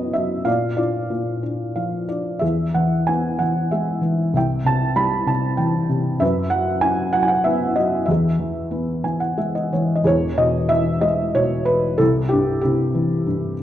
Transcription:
felt piano
Already playing: F#2 F#3 B3 C#4 C#5 D#5
0.13 F#3 E5
0.45 A#2 D5 F5
0.77 D4 F4 D5
1.10 A#2
1.43 D4
1.76 F3 F5
2.09 D4 D5
2.39 E2 G#4 E5
2.74 E3 F#5
3.07 B3 G#5
3.39 E3 F#5
3.71 G#3 E5
4.01 E3
4.34 C2 E5 G5
4.65 C3 A5
4.96 G3 B5
5.26 C3 A5
5.57 E3 G5
5.89 C3
6.20 F#2 B4 E5
6.50 F#3 F#5
6.81 C#4 G#5
7.13 F#3 F#5
7.23 G#5
7.28 F#5
7.44 B3 E5
7.76 F#3 D#5
8.06 E2 E5
8.11 G#4
8.39 E3
8.71 B3
9.04 E3 G#5
9.20 F#5
9.37 G#3 E5
9.55 D#5
9.73 E3 C#5
9.96 D#5
10.04 E1 E2 G#4 C#5
10.37 B2 D#5
10.69 E3 E5
11.01 G#3 D#5
11.35 B2 C#5
11.65 B4
11.98 C2 E4 A4
12.29 G2 G4
12.61 C3 E4 G4
12.95 E3
13.27 G2

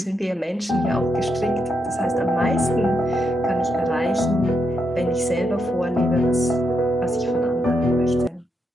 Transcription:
upright piano
0.69 E2 G5
0.85 E5 G5
0.91 B2
1.01 B4
1.14 E5 G5
1.28 E5
1.43 B3 E5 G5
1.57 B4
1.70 E5 G5
1.86 G5
1.99 E5 G5
2.04 B3
2.14 B4
2.28 E5 G5
2.40 E2 G5
2.57 E5 G5
2.61 B2
2.70 B4
2.84 E5 G5
2.99 E5
3.13 E5 G5
3.17 B3
3.28 B4
3.44 E5 G5
3.59 G5
3.74 E5 G5
3.82 B3
3.90 B4
4.06 E5 G5
4.18 E2 E5
4.40 B2
4.49 B4
4.78 E5
4.97 B3
5.07 B4
5.37 A4
5.56 B3
5.68 B4
5.96 E2 E5
6.14 B2
6.23 B4
6.50 E5
6.70 B3
6.78 B4
7.09 A4
7.27 B3
7.35 B4
7.64 E2 D5
7.83 B2
7.91 B4
8.20 D5

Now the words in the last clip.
sind wir Menschen ja auch gestrickt. Das heißt, am meisten kann ich erreichen, wenn ich selber vorlebe, was, was ich von anderen möchte.